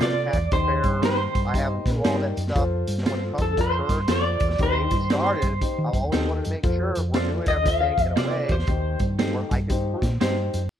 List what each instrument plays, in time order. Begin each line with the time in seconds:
0.00 fingered electric bass C3, clean electric guitar C4 F4 A4 C5 D5, upright piano F4 A4 D5, snare, closed hi-hat
0.33 fingered electric bass E2, kick, closed hi-hat
0.51 fingered electric bass D#2, upright piano D#3 D#4 G4 C5, clean electric guitar C5, kick, closed hi-hat
0.84 fingered electric bass G2, kick, closed hi-hat
1.02 clean electric guitar C4 D#4 G4 C5, upright piano D#4 G4 C5, snare, closed hi-hat
1.35 fingered electric bass G2, kick, closed hi-hat
1.54 upright piano D#4 G4 D#5, kick, closed hi-hat
1.86 fingered electric bass A#2, kick, snare, closed hi-hat
1.93 clean electric guitar A#4
2.04 fingered electric bass G2, clean electric guitar C4 D#4 G4 C5, upright piano D#4 G4 D5, snare, closed hi-hat
2.37 fingered electric bass F#2, closed hi-hat
2.47 snare
2.55 fingered electric bass F2, upright piano F4 A4 C5, kick, closed hi-hat
2.87 fingered electric bass G2, closed hi-hat
2.98 snare
3.06 clean electric guitar C4 F4 A4 C5, upright piano F4 A4 C5, snare, closed hi-hat
3.38 fingered electric bass F2, clean electric guitar A4, kick, closed hi-hat
3.57 upright piano F4 A4 D5, clean electric guitar C5, kick, closed hi-hat
3.89 fingered electric bass G2, kick, snare, closed hi-hat
4.08 fingered electric bass F2, clean electric guitar C4 F4 A4 C5 D5, upright piano F4 A4 C5, snare, closed hi-hat
4.40 fingered electric bass E2, kick, closed hi-hat
4.50 snare
4.58 fingered electric bass D#2, upright piano D#3 D#4 G4 C5, kick, closed hi-hat
4.63 clean electric guitar C5
4.91 fingered electric bass G2, kick, closed hi-hat
5.10 clean electric guitar C4 D#4 G4 C5, upright piano D#4 G4 C5, snare, closed hi-hat
5.42 fingered electric bass G2, kick, closed hi-hat
5.61 upright piano D#4 G4 C5, kick, closed hi-hat
5.78 fingered electric bass D#3
5.93 fingered electric bass G2, kick, closed hi-hat
6.04 fingered electric bass D#2
6.12 fingered electric bass D#2, clean electric guitar C4 D#4 G4 C5, upright piano D#4 G4 A4, snare, closed hi-hat
6.45 fingered electric bass F#2, closed hi-hat
6.63 fingered electric bass F2, upright piano F4 A4 C5, kick, closed hi-hat
6.95 fingered electric bass F2, closed hi-hat
7.14 clean electric guitar C4 F4 A4 C5, upright piano F4 A4 D5, snare, closed hi-hat
7.46 fingered electric bass D#2, clean electric guitar D#5, kick, closed hi-hat
7.65 upright piano F4 A4 C5, clean electric guitar F5, kick, closed hi-hat
7.98 fingered electric bass F2, kick, closed hi-hat
8.16 fingered electric bass C3, clean electric guitar C4 F4 A4 C5 D5, upright piano F4 A4 C5, snare, closed hi-hat
8.49 fingered electric bass E2, clean electric guitar C5, kick, closed hi-hat
8.59 snare
8.67 fingered electric bass D#2, upright piano D#3 D#4 G4 C5, kick, closed hi-hat
8.99 fingered electric bass G2, kick, closed hi-hat
9.19 clean electric guitar C4 D#4 G4 C5, upright piano D#4 G4 A4, snare, closed hi-hat
9.51 fingered electric bass G2, kick, closed hi-hat
9.70 upright piano D#4 G4 C5, kick, closed hi-hat
10.02 fingered electric bass A#2, kick, snare, closed hi-hat
10.21 fingered electric bass G2, clean electric guitar C4 D#4 G4 C5, upright piano D#4 G4 C5, snare, closed hi-hat
10.54 fingered electric bass F#2, closed hi-hat